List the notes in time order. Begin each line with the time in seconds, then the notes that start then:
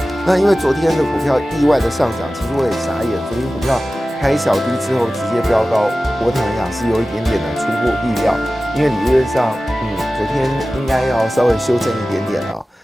Already playing: D4 A4 D5 F5
0.00 D2 D3 A3 D4 F4 A4 F5
0.29 closed hi-hat
0.45 G5
0.58 D2 A3 D4 F4 A4, closed hi-hat, shaker
0.73 shaker
0.88 D2 D3 A3 D4 F4 A4 D5 F5 A5, snare, closed hi-hat
1.19 closed hi-hat, shaker
1.49 A1 D4 F4 A4, closed hi-hat
1.78 E2 E3 G3 C4 E4 G4 C5 E5, kick, closed hi-hat, shaker
1.82 G4
1.96 shaker
2.12 closed hi-hat
2.41 E2 G3 C4 E4 C5, kick, closed hi-hat, shaker
2.71 E2 E3 G3 C4 E4 G4 C5 E5, snare, closed hi-hat
2.87 shaker
3.01 closed hi-hat, shaker
3.31 C#2 C4 E4 C5, closed hi-hat
3.48 shaker
3.61 C2 C3 E3 G3 C4 E4 G4 C5 E5, kick, crash, shaker
3.67 G5
3.92 G3 C4 E4 C5, ride
4.09 shaker
4.13 G5
4.22 G2 E3 G3 C4 E4 C5, kick, ride
4.27 E5
4.53 G2 C3 E3 G3 C4 E4 G4 C5 E5, snare, ride, shaker
4.57 E5
4.82 E3 G3 C4, ride
4.87 E4 C5
4.99 D5, shaker
5.14 G3 C4 E4 C5 E5, ride
5.42 F2 C3 F3 G3 A3 C4 F4 G4 A4 F5, kick, ride, shaker
5.46 G4 A4 F5
5.72 C4 G4 A4, ride
5.89 shaker
6.04 C2 F3 G3 A3 C4 F4 G4 A4, kick, ride
6.34 C2 F2 C3 F3 G3 A3 C4 F4 G4 A4 C5 A5, snare, ride, shaker
6.65 F3 G3 A3 C4 F4 G4 A4, ride
6.81 shaker
6.95 C4 G4 A4, ride
7.25 D2 D3 F3 A3 D4 F4 A4 D5, kick, ride, shaker
7.56 A3 D4 A4 F5, ride
7.71 shaker
7.85 A1 D3 A3 D4 F4 A4, kick, ride
8.16 A1 D3 F3 A3 D4 F4 A4 D5 F5, snare, ride, shaker
8.45 D3 A3 D4 A4, ride
8.50 F4
8.61 shaker
8.75 A3 D4 A4 A5, ride
9.06 D2 D3 F3 A3 D4 F4 A4 D5 E5, kick, ride, shaker
9.36 A3 D4 A4, ride
9.52 shaker
9.67 A1 D3 A3 D4 F4 A4 B5, kick, ride
9.96 A1 D3 F3 A3 D4 F4 A4 D5 E5 A5, snare, shaker
10.13 shaker
10.27 D3 A3 D4 F4 A4, mid tom
10.43 snare
10.59 A3 D4 E4 A4, snare
10.74 kick, shaker
10.88 C2 C3 E3 G3 C4 E4 G4 C5 E5, kick, crash, shaker
10.92 G5
11.20 G3 C4 E4 C5, ride
11.34 G5, shaker
11.49 G2 E3 G3 C4 E4 E5, kick, ride
11.53 C5
11.80 G2 C3 E3 G3 C4 E4 G4 C5 D5 E5, snare, ride, shaker
12.10 E3 G3 C4 E4 C5, ride
12.26 D5, shaker
12.40 G3 C4 E4 C5 E5, ride